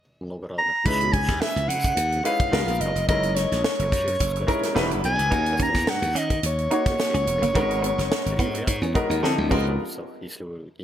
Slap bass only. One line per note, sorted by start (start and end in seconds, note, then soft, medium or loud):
0.86 1.29 C#2 medium
1.29 1.39 D#2 medium
1.56 1.67 C#2 medium
1.68 1.92 C#3 medium
1.97 2.21 D#2 medium
2.53 2.66 C#2 medium
2.68 2.79 A#1 medium
2.80 2.93 F#1 medium
2.95 3.06 F1 medium
3.08 3.45 F#1 medium
3.52 3.63 A#1 medium
3.79 3.90 F#1 medium
3.92 4.16 F#2 medium
4.20 4.44 F#1 medium
4.76 4.91 E1 medium
4.91 5.02 F#1 medium
5.04 5.17 B1 medium
5.19 5.30 C#2 medium
5.32 5.68 D#2 loud
5.75 5.86 E2 medium
6.02 6.13 D#2 medium
6.15 6.39 D#3 loud
6.43 6.67 D#2 medium
7.14 7.25 C#2 medium
7.27 7.40 E1 medium
7.42 7.53 F#1 medium
7.55 7.92 G#1 medium
7.98 8.09 F#1 medium
8.26 8.37 G#1 medium
8.39 8.62 G#2 medium
8.67 8.80 G#2 medium
8.82 8.93 E2 medium
9.10 9.21 D#2 medium
9.23 9.36 D3 loud
9.38 9.49 D2 medium
9.51 9.77 C#2 medium